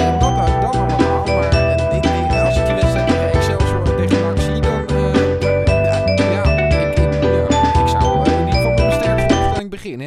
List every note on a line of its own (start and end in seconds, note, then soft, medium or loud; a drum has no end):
0.00 0.17 E2 loud
0.00 3.55 E3 medium
0.00 9.59 G3 medium
0.00 9.59 B3 medium
0.00 0.10 G4 medium
0.00 0.10 B4 medium
0.00 0.24 F#5 loud
0.20 0.64 B1 loud
0.20 0.36 B3 medium
0.20 0.36 E4 medium
0.20 0.36 G4 medium
0.20 0.36 B4 medium
0.20 1.29 G5 loud
0.20 kick medium
0.20 closed hi-hat medium
0.46 0.62 B3 medium
0.46 0.62 E4 medium
0.46 0.62 G4 medium
0.46 0.62 A4 medium
0.46 kick loud
0.46 closed hi-hat medium
0.73 0.95 B1 medium
0.73 0.88 B3 medium
0.73 0.88 E4 medium
0.73 0.88 G4 medium
0.73 0.89 B4 medium
0.73 closed hi-hat medium
0.88 snare soft
0.99 1.21 E1 medium
0.99 1.14 B3 loud
0.99 1.14 E4 medium
0.99 1.14 E4 loud
0.99 1.15 G4 loud
0.99 1.15 G4 medium
0.99 1.15 B4 loud
0.99 snare loud
0.99 closed hi-hat medium
1.25 1.47 D#1 medium
1.25 1.40 B3 loud
1.25 1.40 E4 medium
1.25 1.41 G4 medium
1.25 1.41 B4 loud
1.25 1.39 D5 medium
1.25 closed hi-hat medium
1.41 snare soft
1.52 1.84 E1 loud
1.52 1.66 B3 loud
1.52 1.67 E4 medium
1.52 1.67 G4 medium
1.52 1.67 D5 loud
1.52 2.01 E5 medium
1.52 kick loud
1.52 closed hi-hat loud
1.77 1.92 B3 medium
1.77 1.93 E4 medium
1.77 1.93 G4 medium
1.77 1.93 B4 medium
1.77 closed hi-hat medium
1.92 2.02 D2 medium
2.03 2.25 E2 loud
2.03 2.18 B3 medium
2.03 2.18 E4 loud
2.03 2.18 E4 medium
2.03 2.19 G4 medium
2.03 2.19 G4 loud
2.03 2.19 B4 medium
2.03 2.19 B4 loud
2.03 2.31 G5 loud
2.03 snare medium
2.03 closed hi-hat medium
2.29 2.73 B1 medium
2.29 2.44 B3 medium
2.29 2.44 E4 medium
2.29 2.44 G4 medium
2.29 2.45 A4 medium
2.29 3.31 E5 medium
2.29 kick medium
2.29 closed hi-hat medium
2.44 snare soft
2.55 2.70 B3 medium
2.55 2.70 E4 medium
2.55 2.71 G4 medium
2.55 2.71 A4 medium
2.55 kick medium
2.55 closed hi-hat medium
2.70 2.83 D4 medium
2.81 3.04 B1 medium
2.81 2.97 B3 medium
2.81 2.97 E4 medium
2.81 2.95 E4 medium
2.81 2.97 G4 medium
2.81 2.97 D5 medium
2.81 kick medium
2.81 closed hi-hat medium
2.96 3.57 G4 medium
2.96 snare soft
3.07 3.29 F1 medium
3.07 3.23 B3 loud
3.07 3.22 E4 medium
3.07 3.23 E4 loud
3.07 3.23 G4 medium
3.07 3.23 G4 loud
3.07 3.23 B4 loud
3.07 3.23 B4 medium
3.07 snare loud
3.07 closed hi-hat medium
3.34 3.55 F#1 loud
3.34 3.48 B3 loud
3.34 3.49 E4 loud
3.34 3.49 G4 loud
3.34 3.49 A4 loud
3.34 kick loud
3.34 closed hi-hat medium
3.59 3.92 G1 loud
3.59 7.72 D3 medium
3.59 3.74 B3 loud
3.59 3.74 D4 medium
3.59 3.75 G4 loud
3.59 3.75 B4 loud
3.59 kick loud
3.59 closed hi-hat loud
3.86 4.00 B3 medium
3.86 4.00 D4 medium
3.86 4.01 G4 medium
3.86 4.01 B4 medium
3.86 kick medium
3.86 closed hi-hat medium
3.98 4.09 F#2 medium
4.11 4.33 G2 loud
4.11 4.26 B3 medium
4.11 4.26 D4 loud
4.11 4.26 D4 medium
4.11 4.26 G4 medium
4.11 4.27 G4 loud
4.11 4.27 B4 medium
4.11 4.27 B4 loud
4.11 snare loud
4.11 closed hi-hat medium
4.37 4.80 D2 loud
4.37 4.52 B3 medium
4.37 4.52 D4 medium
4.37 4.52 G4 medium
4.37 4.53 D5 loud
4.37 kick medium
4.37 closed hi-hat medium
4.62 4.77 B3 medium
4.62 4.78 D4 medium
4.62 4.78 G4 medium
4.62 4.78 A4 medium
4.62 kick medium
4.62 closed hi-hat medium
4.89 5.11 D2 loud
4.89 5.04 B3 medium
4.89 5.04 D4 medium
4.89 5.04 G4 medium
4.89 5.04 B4 medium
4.89 closed hi-hat medium
5.14 5.37 F1 medium
5.14 5.29 B3 loud
5.14 5.30 D4 loud
5.14 5.30 D4 medium
5.14 5.30 G4 loud
5.14 5.30 G4 medium
5.14 5.30 B4 loud
5.14 5.31 B4 medium
5.14 snare loud
5.14 closed hi-hat medium
5.41 5.63 F#1 medium
5.41 5.56 B3 loud
5.41 5.56 D4 medium
5.41 5.56 G4 medium
5.41 5.57 B4 loud
5.41 5.66 D5 medium
5.41 closed hi-hat medium
5.66 5.99 G1 loud
5.66 5.81 B3 medium
5.66 5.82 D4 medium
5.66 5.82 G4 medium
5.66 5.82 B4 loud
5.66 6.08 E5 medium
5.66 kick loud
5.66 closed hi-hat medium
5.92 6.07 B3 medium
5.92 6.07 D4 medium
5.92 6.08 G4 medium
5.92 6.08 B4 medium
5.92 closed hi-hat medium
6.06 6.17 F#2 medium
6.06 6.43 D5 medium
6.18 6.40 G2 loud
6.18 6.34 B3 medium
6.18 6.34 D4 medium
6.18 6.34 G4 medium
6.18 6.34 A4 medium
6.18 6.35 B4 medium
6.18 snare medium
6.18 closed hi-hat medium
6.45 6.88 D2 loud
6.45 6.60 B3 medium
6.45 6.60 D4 medium
6.45 6.60 G4 medium
6.45 6.60 D5 medium
6.45 6.72 E5 medium
6.45 kick medium
6.45 closed hi-hat medium
6.58 6.71 F#4 medium
6.71 6.86 B3 medium
6.71 6.86 D4 medium
6.71 6.84 E4 medium
6.71 6.86 G4 medium
6.71 6.87 A4 medium
6.71 7.52 D5 medium
6.71 kick medium
6.71 closed hi-hat medium
6.84 7.58 D4 medium
6.97 7.19 D2 medium
6.97 7.12 B3 medium
6.97 7.12 D4 medium
6.97 7.12 G4 medium
6.97 7.12 B4 medium
6.97 kick medium
6.97 closed hi-hat medium
7.11 snare soft
7.23 7.44 E1 medium
7.23 7.38 B3 loud
7.23 7.38 D4 medium
7.23 7.38 G4 medium
7.23 7.38 G4 loud
7.23 7.38 B4 loud
7.23 7.39 B4 medium
7.48 7.71 D#1 medium
7.48 7.63 B3 medium
7.48 7.64 D4 medium
7.48 7.64 G4 medium
7.48 7.64 D5 loud
7.48 snare medium
7.52 8.04 A5 loud
7.63 snare medium
7.74 8.07 E1 loud
7.74 9.59 E3 medium
7.74 7.89 B3 medium
7.74 7.90 E4 medium
7.74 7.90 G4 medium
7.74 7.90 B4 loud
7.74 kick loud
7.74 closed hi-hat loud
8.00 8.15 B3 medium
8.00 8.16 E4 medium
8.00 8.16 G4 medium
8.00 8.16 B4 medium
8.00 kick medium
8.00 closed hi-hat medium
8.05 8.51 G5 medium
8.15 8.25 D2 medium
8.25 8.48 E2 loud
8.25 8.41 B3 medium
8.25 8.41 E4 medium
8.25 8.42 G4 medium
8.25 8.42 B4 medium
8.25 8.42 B4 loud
8.25 snare loud
8.25 closed hi-hat medium
8.52 8.95 B1 loud
8.52 8.67 B3 medium
8.52 8.67 E4 medium
8.52 8.67 G4 medium
8.52 8.68 B4 medium
8.52 8.80 D5 medium
8.52 kick medium
8.52 closed hi-hat medium
8.77 8.93 B3 medium
8.77 8.93 E4 medium
8.77 8.93 G4 medium
8.77 8.94 B4 medium
8.77 9.28 E5 medium
8.77 kick medium
8.77 closed hi-hat medium
8.92 9.05 D4 medium
9.03 9.27 B1 loud
9.03 9.19 B3 medium
9.03 9.19 E4 medium
9.03 9.17 E4 medium
9.03 9.19 G4 medium
9.03 9.20 A4 medium
9.03 closed hi-hat medium
9.18 9.59 G4 medium
9.29 9.52 E1 medium
9.29 9.45 B3 loud
9.29 9.45 E4 medium
9.29 9.46 E4 medium
9.29 9.46 G4 medium
9.29 9.46 B4 loud
9.29 9.46 D5 loud
9.29 9.56 G5 loud
9.29 snare loud
9.29 closed hi-hat medium
9.55 closed hi-hat medium